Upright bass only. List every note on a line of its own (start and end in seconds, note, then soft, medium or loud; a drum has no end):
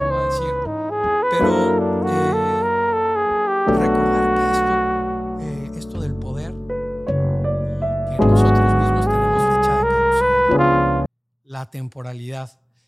0.00 0.61 C#2 medium
0.65 1.00 G#2 medium
1.04 1.39 E2 medium
1.41 3.26 F#2 medium
3.30 muted upright bass stroke soft
3.68 5.90 B1 medium
5.95 7.03 F#1 medium
7.08 8.17 F#1 medium
8.22 9.32 G#1 loud
9.36 10.47 C2 medium
10.51 11.06 C#2 medium